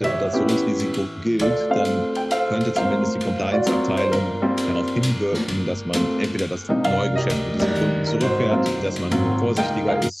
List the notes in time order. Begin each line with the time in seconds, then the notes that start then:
0.03 A1 G4 C#5 E5, kick, ride
0.33 B3 C#4 E4 G4
0.49 hi-hat pedal, ride
0.80 ride
0.94 ride
1.39 D2 F4 A4 D5, kick, ride
1.70 A3 C4 D4 F4 A4 C5 F5
1.85 hi-hat pedal, ride
2.15 G5, ride
2.31 A4 C5 F5, hi-hat pedal, ride
2.60 muted upright bass stroke, ride
2.75 D2 F#3 A#3 C4 F4 A#4 C5 F5, kick, ride
3.21 ride
3.52 F4 F#4 D5
3.66 F#3 A#3 C4 F4, hi-hat pedal, ride
3.97 C5, ride
4.12 G1 D4 F4 A#4, kick, ride
4.42 G3 A#3 C4 F4
4.58 hi-hat pedal, ride
4.88 ride
5.03 hi-hat pedal, ride
5.32 D2, snare
5.48 G1, kick, ride
5.93 A3 A#3 C4 F4, hi-hat pedal, ride
6.24 ride
6.39 ride
6.69 A#1 C3 G3 A#3 D4 D#4
6.84 C2 A#4 D5 F5, kick, ride
7.16 G4 A#4 D#5
7.29 D2, kick, hi-hat pedal, ride
7.60 G3 A#3 D4 D#4 G4 A#4 D5, kick, crash
7.75 D#2, hi-hat pedal
8.07 A#4
8.15 A#4
8.20 G#1 D#4 F#4 C5, kick, ride
8.51 F#3 A#3 C4 F4
8.65 F#1, kick, hi-hat pedal, ride
8.96 ride
9.11 G#1 F#3 A#3 C4 F4, kick, ride
9.56 C#2 G#3 A#3 D#4 F4 A#4 D#5 G5, kick, ride
9.88 G#4 A#4 F5
10.01 A#1, kick, hi-hat pedal, ride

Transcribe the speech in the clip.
Reputationsrisiko gilt, dann könnte zumindest die Compliance-Abteilung darauf hinwirken, dass man entweder das neue Geschäft mit diesem Kunden zurückfährt, dass man vorsichtiger ist,